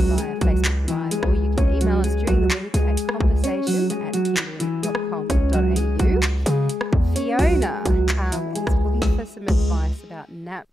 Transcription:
Already playing: 808-style bass C#2, clean electric guitar F#3 F#4
0.18 clean electric guitar G#3 G#4, closed hi-hat
0.41 808-style bass C#2, clean electric guitar F#3 F#4, kick, closed hi-hat
0.65 clap, closed hi-hat
0.88 clean electric guitar E3 E4, closed hi-hat
1.11 clean electric guitar G#3 G#4, closed hi-hat
1.23 808-style bass C#2, kick, cross-stick
1.58 808-style bass C#2, clean electric guitar C#4 C#5, kick, closed hi-hat
1.81 clean electric guitar F#3 F#4, closed hi-hat
2.04 clean electric guitar G#3 G#4, closed hi-hat
2.27 808-style bass C#2, clean electric guitar F#3 F#4, kick, closed hi-hat
2.51 clap, closed hi-hat
2.74 808-style bass C#2, clean electric guitar G#3 G#4, closed hi-hat
2.97 closed hi-hat
3.09 cross-stick
3.20 808-style bass C#2, kick
3.44 clean electric guitar C#4 C#5, closed hi-hat
3.67 clean electric guitar F#3 F#4, open hi-hat
3.90 clean electric guitar G#3 G#4, closed hi-hat
4.13 clean electric guitar F#3 F#4, closed hi-hat
4.25 closed hi-hat
4.37 clap, closed hi-hat
4.60 clean electric guitar E3 E4, closed hi-hat
4.83 clean electric guitar G#3 G#4, closed hi-hat
4.95 cross-stick
5.30 808-style bass C#2, clean electric guitar C#4 C#5, kick, closed hi-hat
5.53 clean electric guitar F#3 F#4, closed hi-hat
5.76 clean electric guitar G#3 G#4, closed hi-hat
5.99 808-style bass C#2, clean electric guitar F#3 F#4, kick, closed hi-hat
6.23 clap, closed hi-hat
6.46 808-style bass C#3, clean electric guitar G#3 G#4, closed hi-hat
6.69 closed hi-hat
6.81 cross-stick
6.93 808-style bass E2, kick
7.16 clean electric guitar C#4 C#5, closed hi-hat
7.39 808-style bass C#2, clean electric guitar F#3 F#4, kick, open hi-hat
7.62 clean electric guitar G#3 G#4, closed hi-hat
7.85 808-style bass C#2, clean electric guitar F#3 F#4, kick, closed hi-hat
8.09 clap, closed hi-hat
8.32 clean electric guitar E3 E4, closed hi-hat
8.55 clean electric guitar G#3 G#4, closed hi-hat
8.67 808-style bass C#2, kick, cross-stick
9.02 808-style bass C#2, clean electric guitar G#3, kick, snare
9.48 808-style bass C#2, clean electric guitar G#3, kick, crash

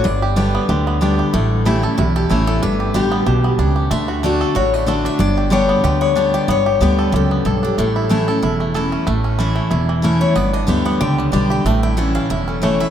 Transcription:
0.04 upright bass G1, steel-string acoustic guitar G2 D5, five-string banjo D4
0.22 five-string banjo G4
0.36 steel-string acoustic guitar D3 G3 B3 G4 B4, five-string banjo D4
0.55 five-string banjo B3
0.69 upright bass D2, steel-string acoustic guitar D3, five-string banjo G4
0.87 five-string banjo B3
1.01 steel-string acoustic guitar D3 G3 B3 G4, five-string banjo D4
1.19 five-string banjo G4
1.34 upright bass A1, steel-string acoustic guitar A2 A4, five-string banjo A3
1.65 steel-string acoustic guitar E3 A3 C#4 E4 G4, five-string banjo E4
1.82 steel-string acoustic guitar C#4 E4, five-string banjo A4
1.98 upright bass B1, steel-string acoustic guitar E2 F#4, five-string banjo E4
2.16 steel-string acoustic guitar G4, five-string banjo A4
2.29 upright bass A1, steel-string acoustic guitar E3 A3 C#4 E4, five-string banjo A3
2.47 steel-string acoustic guitar A4, five-string banjo A4
2.62 upright bass G1, steel-string acoustic guitar G2 B4, five-string banjo D4
2.80 five-string banjo G4
2.94 upright bass A1, steel-string acoustic guitar D3 G3 B3 G4, five-string banjo D4
3.12 five-string banjo B3
3.26 upright bass B1, steel-string acoustic guitar B2, five-string banjo G4
3.44 five-string banjo B3, steel-string acoustic guitar F#4
3.59 upright bass C#2, steel-string acoustic guitar C#4, five-string banjo D4
3.76 five-string banjo G4
3.91 upright bass D2, steel-string acoustic guitar D3 E5, five-string banjo A3
4.08 five-string banjo F#4
4.23 steel-string acoustic guitar D3 A3 D4 F#4 D5, five-string banjo A3
4.41 five-string banjo A4
4.55 upright bass A1, steel-string acoustic guitar A2 C#5, five-string banjo F#4
4.74 five-string banjo A3, steel-string acoustic guitar D5
4.86 steel-string acoustic guitar D3 A3 D4 F#4, five-string banjo A4
5.05 five-string banjo D4, steel-string acoustic guitar E5
5.19 upright bass G1, steel-string acoustic guitar G2 D5, five-string banjo D4
5.38 five-string banjo G4
5.50 steel-string acoustic guitar D3 G3 B3 G4 C#5, five-string banjo D4
5.69 five-string banjo B3
5.84 upright bass D2, steel-string acoustic guitar D3 B4, five-string banjo G4
6.01 five-string banjo B3, steel-string acoustic guitar C#5
6.16 steel-string acoustic guitar D3 G3 B3 G4, five-string banjo D4
6.34 five-string banjo G4, steel-string acoustic guitar D5
6.48 upright bass G1, steel-string acoustic guitar G2 C#5, five-string banjo B3
6.66 five-string banjo G4
6.81 upright bass D2, steel-string acoustic guitar D3 G3 B3 G4 B4, five-string banjo B3
6.99 five-string banjo A4
7.12 upright bass C#2, steel-string acoustic guitar F#2 A4, five-string banjo G4
7.31 five-string banjo B3
7.45 upright bass B1, steel-string acoustic guitar G2, five-string banjo A4
7.63 five-string banjo D4, steel-string acoustic guitar G4
7.78 upright bass A1, steel-string acoustic guitar A2 A4, five-string banjo A3
7.96 five-string banjo E4
8.09 steel-string acoustic guitar E3 A3 C#4 E4, five-string banjo A3
8.28 steel-string acoustic guitar C#4 E4, five-string banjo A4
8.43 upright bass E1, steel-string acoustic guitar E2, five-string banjo E4
8.60 five-string banjo A3
8.74 steel-string acoustic guitar E3 A3 C#4 E4, five-string banjo A4
8.92 five-string banjo C#4
9.07 upright bass A1, steel-string acoustic guitar A2, five-string banjo A3
9.24 five-string banjo C#4
9.39 steel-string acoustic guitar E3 A3 C#4 E4, five-string banjo E4
9.56 five-string banjo A3
9.71 upright bass E1, steel-string acoustic guitar E2, five-string banjo E4
9.89 five-string banjo E3
10.02 steel-string acoustic guitar E3 A3 C#4 E4 E5, five-string banjo C#4
10.21 five-string banjo E4, steel-string acoustic guitar C#5
10.35 upright bass G1, steel-string acoustic guitar G2 D5, five-string banjo B3
10.53 five-string banjo D4, steel-string acoustic guitar D#5
10.67 upright bass D2, steel-string acoustic guitar D3 G3 B3 G4 E5, five-string banjo G4
10.85 five-string banjo B3, steel-string acoustic guitar F#5
11.01 upright bass C#2, steel-string acoustic guitar D3 G5, five-string banjo G4
11.18 five-string banjo G3, steel-string acoustic guitar B4
11.32 upright bass B1, steel-string acoustic guitar D3 G3 B3 G4 D5, five-string banjo D4
11.50 five-string banjo G4, steel-string acoustic guitar G5
11.65 upright bass A1, steel-string acoustic guitar A2 A5, five-string banjo A3
11.83 five-string banjo E4, steel-string acoustic guitar G5
11.97 steel-string acoustic guitar E3 A3 C#4 E4 F#5, five-string banjo A3
12.15 five-string banjo C#4, steel-string acoustic guitar F5
12.30 upright bass E1, steel-string acoustic guitar E2 E5, five-string banjo E4
12.48 five-string banjo C#4, steel-string acoustic guitar A4
12.62 steel-string acoustic guitar E3 A3 C#4 E4 C#5, five-string banjo A3
12.80 five-string banjo E4, steel-string acoustic guitar E5

